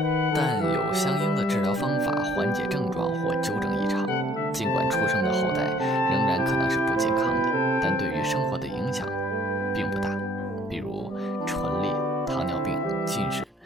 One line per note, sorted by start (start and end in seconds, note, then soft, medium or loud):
0.00 0.32 D#3 loud
0.00 0.31 B4 medium
0.00 0.62 F#5 medium
0.31 0.45 D#3 medium
0.31 0.60 A4 medium
0.60 0.73 E3 loud
0.60 1.18 G4 medium
0.60 1.76 E5 medium
0.89 1.18 F#3 medium
1.19 1.77 G3 medium
1.19 1.33 B4 medium
1.50 1.78 B4 medium
1.77 2.05 B2 medium
1.77 2.32 D4 medium
1.77 2.32 D5 medium
1.77 2.89 G5 medium
2.07 2.20 D3 medium
2.36 2.49 G3 medium
2.36 2.92 B3 medium
2.36 2.93 G4 medium
2.65 2.93 F#3 medium
2.94 3.50 E3 medium
2.94 3.07 B3 medium
2.94 3.50 B4 medium
2.94 4.06 G5 medium
3.23 3.51 C4 medium
3.51 4.07 G3 medium
3.51 3.81 B3 medium
3.51 4.09 B4 medium
3.80 4.08 D4 medium
4.07 4.35 C3 medium
4.07 5.20 A3 medium
4.07 4.64 A4 medium
4.07 4.21 F#5 medium
4.36 4.63 D3 medium
4.36 4.49 E5 medium
4.64 4.92 C3 medium
4.64 5.78 C5 medium
4.64 4.92 A5 medium
4.92 5.06 E3 medium
4.92 5.21 G5 medium
5.21 5.50 F#3 medium
5.21 5.79 A3 medium
5.21 5.79 F#5 medium
5.51 5.64 D3 medium
5.80 6.07 C3 medium
5.80 6.36 C4 medium
5.80 6.39 A4 medium
5.80 6.36 A5 medium
6.08 6.36 C3 medium
6.37 6.94 C3 medium
6.37 7.54 E4 medium
6.37 6.66 G4 medium
6.37 6.95 G5 medium
6.67 6.95 G4 medium
6.95 7.25 A2 medium
6.95 7.24 C5 medium
6.95 8.10 G5 medium
7.24 7.53 B2 medium
7.24 7.52 B4 medium
7.53 7.82 C3 medium
7.53 8.14 C4 medium
7.53 7.94 A4 medium
7.82 7.95 E3 medium
8.11 8.40 D3 medium
8.11 8.51 A3 medium
8.11 8.49 C5 medium
8.11 8.50 A5 medium
8.41 8.70 C3 medium
8.71 10.77 G2 medium
8.71 8.99 B3 medium
8.71 10.77 B4 medium
8.71 10.76 G5 medium
9.02 9.33 G3 medium
9.31 9.61 A3 medium
9.61 9.90 B3 medium
9.92 10.21 G3 medium
10.21 10.53 B3 medium
10.52 10.81 A3 medium
10.82 11.11 G3 medium
11.10 11.42 G3 medium
11.10 12.24 B3 medium
11.10 12.23 D5 medium
11.40 11.71 E3 medium
11.40 11.53 D4 medium
11.70 12.27 D3 medium
11.70 11.97 G4 medium
11.98 12.29 F#4 medium
12.27 12.40 C3 medium
12.27 12.84 C4 medium
12.27 12.85 E4 medium
12.27 13.44 E5 medium
12.56 12.86 D3 medium
12.84 13.13 E3 medium
12.84 13.41 G3 medium
12.84 13.41 G4 medium
13.13 13.41 C3 medium